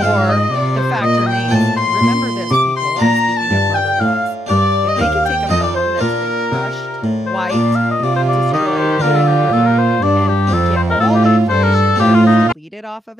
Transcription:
0.01 cello G#2, harpsichord C4 F4 C5, oboe F5
0.05 harpsichord G#2, violin F5
0.28 oboe D#5, violin D#5
0.51 cello C3, harpsichord C3, oboe D5, violin D5
0.77 oboe C5, violin C5
1.01 cello A#2, harpsichord A#2, oboe D#5, violin D#5
1.26 oboe G5, violin G5
1.48 cello A2, harpsichord C4 F4 D#5, oboe A5
1.53 harpsichord A2, violin A5
1.76 oboe C6, violin C6
2.01 cello A#2, harpsichord A#2
2.51 cello C3, harpsichord C3, oboe D6, violin D6
2.76 oboe C6, violin C6
2.96 harpsichord D4 F4 D5
3.01 harpsichord A#2, cello A#2, violin A#5, oboe A#5
3.37 oboe A5, violin A5
3.50 cello G2, harpsichord G2
3.74 oboe G5, violin G5
4.00 cello A2, harpsichord A2, oboe F5, violin F5
4.47 cello G2, harpsichord D4 G4 A#4, oboe D5, violin D5
4.51 harpsichord G2
4.88 oboe D#5, violin D#5
4.96 cello D#2, harpsichord C4 G4 A#4
5.01 harpsichord D#2, violin F5, oboe F5
5.25 oboe G5, violin G5
5.47 cello F2, harpsichord D#4 F4 A4, violin D#5, oboe D#5
5.52 harpsichord F2
5.63 violin D5, oboe D5
5.74 violin C5, oboe C5
5.98 cello A#2, harpsichord D4 F4 A#4, violin A#4, oboe A#4
6.02 harpsichord A#2
6.52 cello C3, harpsichord C3
7.03 cello A2, harpsichord A2
7.26 oboe C5
7.50 harpsichord D4 F4 A#4, oboe D5
7.54 cello A#2, harpsichord A#2
7.75 oboe F5
7.91 oboe D#5
8.04 harpsichord C3, cello C3, violin F4, oboe D5
8.16 oboe C5
8.29 oboe D5
8.53 harpsichord D#3, cello D#3, violin G4, oboe D#5
8.67 oboe D5
8.78 oboe C5
9.00 cello D3, harpsichord D4 F4, violin F4, oboe A#4
9.04 harpsichord D3
9.15 oboe A4
9.28 oboe G4
9.53 harpsichord A#2, cello A#2, oboe A4
9.66 oboe A#4
9.78 oboe C5
10.03 cello G2, harpsichord G2, violin D4, oboe D5
10.28 oboe G4
10.47 harpsichord C4 F4
10.52 harpsichord F2, cello F2, violin C4, oboe A4
10.76 oboe C5
10.90 oboe A#4
11.00 cello A2, harpsichord A2, violin F4, oboe A4
11.15 oboe G4
11.25 oboe A4
11.49 cello G2, harpsichord G2, violin A4, oboe C5
11.63 oboe A#4
11.74 oboe A4
11.96 harpsichord C4 F4, oboe G4
12.00 cello A2, harpsichord A2, violin F4
12.14 oboe F4
12.26 oboe D#4
12.49 oboe F4

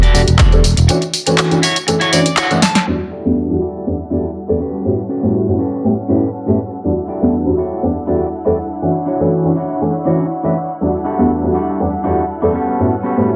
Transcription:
0.02 clean electric guitar F#4 G4 A4 D5, closed hi-hat, tambourine
0.14 fingered electric bass E1, grand piano G3 A3 B3 D4 F#4, open hi-hat, tambourine
0.28 fingered electric bass E1, closed hi-hat, tambourine
0.38 fingered electric bass E2, clean electric guitar F#4 G4 A4 D5, kick, clap, closed hi-hat, tambourine
0.52 grand piano G3 A3 B3 D4 A4, closed hi-hat, tambourine
0.63 fingered electric bass E1, muted clean electric guitar stroke, open hi-hat, tambourine
0.77 fingered electric bass E1, muted clean electric guitar stroke, closed hi-hat, tambourine
0.88 grand piano E3 A3 C#4 D4 F#4, muted clean electric guitar stroke, closed hi-hat, tambourine
1.01 muted clean electric guitar stroke, closed hi-hat, tambourine
1.14 open hi-hat, tambourine
1.26 grand piano E3 A3 C#4 D4 F#4, muted clean electric guitar stroke, closed hi-hat, tambourine
1.38 clap, closed hi-hat, tambourine
1.51 grand piano E3 A3 C#4 D4 F#4, closed hi-hat, tambourine
1.62 clean electric guitar E4 F#4 C#5, open hi-hat, tambourine
1.76 closed hi-hat, tambourine
1.87 grand piano E3 A3 C#4 D4 A4, muted clean electric guitar stroke, closed hi-hat, tambourine
2.00 clean electric guitar E4 F#4 C#5, closed hi-hat, tambourine
2.12 grand piano E3 A3 C#4 D4 F#4, clean electric guitar D5, open hi-hat, tambourine
2.26 closed hi-hat, tambourine
2.36 clean electric guitar E4 F#4 C#5 F#5, clap, closed hi-hat, tambourine
2.50 grand piano E3 A3 C#4 D4 B4, closed hi-hat, tambourine
2.62 clean electric guitar A5, muted clean electric guitar stroke, snare, open hi-hat, tambourine
2.75 muted clean electric guitar stroke, snare, closed hi-hat, tambourine
2.87 grand piano E2 G3 A3 B3 D4 F#4, string section G3 E4 A4 D5 F#5
3.11 clean electric guitar E4 F#4 G4 A4 D5
3.24 grand piano E2 G3 A3 B3 D4 F#4
3.49 grand piano E2 G3 A3 B3 D4 F#4
3.60 clean electric guitar E4 F#4 G4 A4 D5
3.86 grand piano E2 G3 A3 B3 D4 G4
4.10 grand piano E2 G3 A3 B3 D4 F#4, clean electric guitar E4 F#4 G4 A4 D5
4.48 grand piano E2 G3 A3 B3 D4 A4, clean electric guitar E4 F#4 G4 A4 D5
4.60 clean electric guitar C#4 F#4 G4 A4 B4, string section C#4 A4 B4 F#5
4.85 grand piano A2 G3 B3 C#4 E4 F#4
5.09 clean electric guitar C#4 F#4 G4 A4 B4
5.22 grand piano A2 G3 B3 C#4 E4 F#4
5.48 grand piano A2 G3 B3 C#4 E4 F#4
5.59 clean electric guitar C#4 F#4 G4 A4 B4
5.84 grand piano A2 G3 B3 C#4 E4 G4
6.08 grand piano A2 G3 B3 C#4 E4 F#4, clean electric guitar C#4 F#4 G4 A4 B4
6.46 grand piano A2 G3 B3 C#4 E4 A4, clean electric guitar C#4 F#4 G4 A4 B4
6.71 muted clean electric guitar stroke
6.83 grand piano E2 G3 A3 B3 D4 F#4, string section D4 E4
7.08 clean electric guitar E4 F#4 G4 A4 D5
7.21 grand piano E2 G3 A3 B3 D4 F#4
7.46 grand piano E2 G3 A3 B3 D4 F#4
7.57 clean electric guitar E4 F#4 G4 A4 C#5
7.82 grand piano E2 G3 A3 B3 D4 G4
8.07 grand piano E2 G3 A3 B3 D4 F#4, clean electric guitar E4 F#4 G4 A4 D5
8.45 grand piano E2 G3 A3 B3 D4 A4, clean electric guitar E4 F#4 G4 A4 D5
8.70 muted clean electric guitar stroke
8.82 grand piano E3 A3 C#4 D4 F#4, string section C#5
9.06 clean electric guitar D4 E4 F#4 C#5
9.20 grand piano E3 A3 C#4 D4 F#4
9.44 grand piano E3 A3 C#4 D4 F#4
9.56 clean electric guitar D4 E4 F#4 C#5
9.81 grand piano E3 A3 C#4 D4 A4
10.05 grand piano E3 A3 C#4 D4 F#4, clean electric guitar D4 E4 F#4 C#5
10.43 grand piano E3 A3 C#4 D4 B4, clean electric guitar D4 E4 F#4 B4
10.68 muted clean electric guitar stroke
10.81 grand piano E2 G3 A3 B3 D4 F#4, string section G3 A4
11.04 clean electric guitar D4 E4 F#4 G4 A4
11.18 grand piano E2 G3 A3 B3 D4 F#4
11.43 grand piano E2 G3 A3 B3 D4 F#4
11.54 clean electric guitar D4 E4 F#4 G4 A4
11.80 grand piano E2 G3 A3 B3 D4 G4
12.04 grand piano E2 G3 A3 B3 D4 F#4, clean electric guitar D4 E4 F#4 G4 A4
12.42 grand piano E2 G3 A3 B3 D4 A4, clean electric guitar D4 E4 F#4 G4 A4
12.54 string section G3 C#4 B4, clean electric guitar B3 C#4 F#4 G4 A4
12.79 grand piano A2 G3 B3 C#4 E4 F#4
13.03 clean electric guitar B3 C#4 F#4 G4 A4
13.17 grand piano A2 G3 B3 C#4 E4 F#4

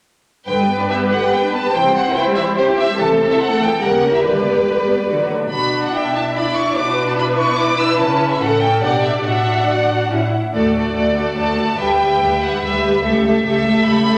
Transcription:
0.47 cello section G2, viola section D3 B4, violin section B4 G5
0.58 viola section G3
0.69 viola section B3
0.80 viola section D4, violin section D5
0.89 viola section B3, violin section G4 E5
1.01 viola section G3
1.10 viola section D3, violin section F#5
1.22 viola section G3
1.31 viola section B3, violin section B4 G5
1.43 viola section D4
1.53 viola section B3, violin section A5
1.63 viola section G3
1.73 cello section C3, viola section E3 C5, violin section C5 G5
1.85 viola section G3
1.95 viola section C4, violin section F#5
2.06 viola section E4
2.15 viola section C4, violin section E4 G5
2.26 viola section G3
2.37 viola section E3, violin section E5
2.46 viola section G3
2.56 viola section C4, violin section G4 C5
2.67 viola section E4
2.78 viola section C4, violin section E5
2.89 viola section G3
2.98 cello section C3, viola section E3 A4, violin section A4 A5
3.08 viola section A3
3.19 viola section C4
3.30 viola section E4, violin section E5
3.40 viola section C4, violin section F#5
3.49 viola section A3
3.59 viola section E3, violin section G5
3.70 viola section A3
3.80 cello section C#3, viola section G3 G4, violin section A#4 F#5
3.90 viola section A#3
4.01 viola section C#4
4.11 viola section E4, violin section E5
4.21 cello section D3, viola section D3, violin section B4 D5
4.33 viola section G3
4.46 viola section B3
4.56 viola section G3
4.65 viola section D3
4.77 viola section G3
4.87 viola section B3
4.98 viola section G3
5.08 cello section D3, viola section D3 F#4
5.20 viola section F#3
5.30 viola section A3
5.41 viola section D4
5.51 cello section B2, viola section D4 F#4, violin section B5
5.84 violin section F#5
5.93 viola section E4, violin section E5 G5
6.15 violin section A5
6.35 viola section D4 E4, violin section D5 B5
6.56 violin section C#6
6.76 cello section B2, viola section D4 F#4, violin section B4 D6
7.09 violin section A5
7.18 viola section E4, violin section B5
7.38 violin section C#6
7.59 violin section D6
7.79 violin section E6
7.99 cello section C#3, viola section C#4, violin section A5
8.31 violin section E5
8.40 cello section A2, viola section C#4 A4, violin section A4 F#5
8.61 violin section G5
8.82 cello section B2, viola section D4 G4, violin section D5 F#5
9.04 violin section E5
9.24 cello section A2, viola section D4 F#4, violin section E5 F#5
9.67 violin section D5
10.09 cello section A2, viola section C#4 E4
10.53 cello section D2, double bass section D2, viola section A3 F#4, violin section A4 D5
10.73 viola section A3 F#4, violin section A4 D5
10.94 cello section D2, double bass section D2, viola section A3 F#4, violin section A4 D5
11.16 viola section A3 F#4, violin section A4 D5
11.35 double bass section D2, cello section D2, viola section A3 F#4, violin section A4 D5 A5
11.58 viola section A3 F#4, violin section A4 D5
11.79 double bass section D2, cello section D2, viola section G3 G4, violin section B4 E5 G5
11.99 viola section G3 G4, violin section B4 E5
12.21 double bass section D2, cello section D2, viola section G3 G4, violin section B4 E5
12.41 viola section G3 G4, violin section B4 E5 F#5
12.62 double bass section D2, cello section D2, viola section G3 G4, violin section B4 E5
12.83 viola section G3 G4, violin section B4 E5
13.03 cello section C#2, double bass section C#2, viola section A3 G4, violin section A4 E5
13.24 viola section A3 G4, violin section A4 E5
13.44 cello section C#2, double bass section C#2, viola section A3 G4, violin section A4 E5
13.65 viola section A3 G4, violin section A4 E5
13.85 double bass section C#2, cello section C#2, viola section A3 G4, violin section A4 E5 B5
14.06 viola section A3 G4, violin section A4 E5

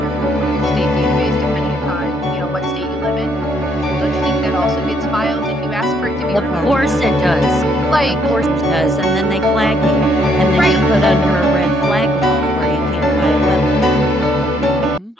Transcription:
Already playing: cello D2, harp D3 A3 B3 C#4, violin section A4 B4
0.03 grand piano D4
0.23 harp A3, grand piano C#4, marimba C#5
0.43 grand piano D4
0.63 harp C#3, grand piano F#4, marimba F#5, violin C#6
0.83 grand piano D4
1.02 harp B3, grand piano F#4, marimba F#5, violin B5
1.23 grand piano A4
1.43 harp D3, grand piano A4, marimba D5
1.62 grand piano D4
1.82 harp A3, grand piano C#4, marimba C#5
2.02 grand piano D4
2.22 harp C#3, grand piano F#4, marimba F#5, violin C#6
2.42 grand piano D4
2.62 cello D2, harp C#4, grand piano F#4, violin section F#4 C#5, marimba A5, violin C#6
2.82 grand piano A4
3.02 harp D3, grand piano A4, marimba E5
3.22 grand piano D4
3.42 harp A3, grand piano C#4, marimba D5
3.62 grand piano D4
3.82 harp C#3, grand piano F#4, marimba A5, violin D6
4.02 grand piano D4
4.22 harp C#4, grand piano F#4, marimba A5, violin C#6
4.43 grand piano A4
4.61 harp D3, grand piano A4, marimba E5
4.82 grand piano D4
5.01 harp A3, grand piano C#4, marimba D5
5.23 grand piano D4
5.42 harp C#3, grand piano F#4, marimba A5, violin D6
5.63 grand piano D4
5.82 cello D2, harp B3, grand piano F#4, violin section A4 B4, marimba F#5, violin B5
6.02 grand piano A4
6.22 harp D3, grand piano A4, marimba D5
6.42 grand piano D4
6.63 harp A3, grand piano C#4, marimba C#5
6.83 grand piano D4
7.02 harp C#3, grand piano F#4, marimba F#5, violin C#6
7.23 grand piano D4
7.42 harp B3, grand piano F#4, marimba F#5, violin B5
7.62 grand piano A4
7.82 harp D3, grand piano A4, marimba D5
8.03 grand piano D4
8.23 harp A3, grand piano C#4, marimba C#5
8.43 grand piano D4
8.63 harp C#3, grand piano F#4, marimba F#5, violin C#6
8.83 grand piano D4
9.02 cello D2, harp C#4, violin section F#4 C#5, grand piano F#4, marimba A5, violin C#6
9.23 grand piano A4
9.43 harp D3, grand piano A4, marimba E5
9.63 grand piano D4
9.83 harp A3, grand piano C#4, marimba D5, violin A5
10.03 grand piano D4
10.23 harp C#3, grand piano F#4, marimba A5, violin D6
10.43 grand piano D4
10.62 harp C#4, grand piano F#4, marimba A5, violin C#6
10.82 grand piano A4
11.02 harp D3, grand piano A4, marimba E5
11.23 grand piano D4
11.43 harp A3, grand piano C#4, marimba D5, violin A5
11.63 grand piano D4
11.82 harp C#3, grand piano F#4, marimba A5, violin D6
12.02 grand piano D4
12.22 cello D2, harp B3, grand piano F#4, violin section A4 B4, marimba F#5, violin B5
12.43 grand piano A4
12.62 harp D3, grand piano A4, marimba D5
12.82 grand piano D4
13.02 harp A3, grand piano C#4, marimba C#5, violin A5
13.22 grand piano D4
13.42 harp C#3, grand piano F#4, marimba F#5, violin C#6
13.62 grand piano D4
13.82 harp B3, grand piano F#4, marimba F#5, violin B5
14.03 grand piano A4
14.22 harp D3, grand piano A4, marimba D5
14.43 grand piano D4
14.62 harp A3, grand piano C#4, marimba C#5, violin A5
14.83 grand piano D4

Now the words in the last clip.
removed from your state database depending upon, you know, what state you live in. Well, don't you think that also gets filed if you ask for it to be Of Of course yeah. it does. Like, of course it does. And then they flag you. And then you're put under a red flag law where you can't buy a weapon. Mhm.